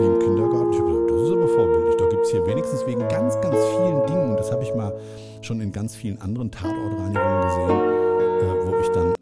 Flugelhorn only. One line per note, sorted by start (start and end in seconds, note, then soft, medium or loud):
0.00 0.42 A#4 medium
0.41 0.95 G#4 medium
0.93 2.51 A#4 medium
2.50 2.92 C5 medium
2.93 3.04 B4 soft
3.03 5.10 C#5 medium
7.16 7.69 C#5 medium
7.67 8.71 A#4 medium
8.72 9.15 A#4 medium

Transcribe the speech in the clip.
wie im Kindergarten. Ich habe gesagt, das ist aber vorbildlich. Da gibt's hier wenigstens wegen ganz, ganz vielen Dingen und das habe ich mal schon in ganz vielen anderen Tatortreinigungen gesehen, äh, wo ich dann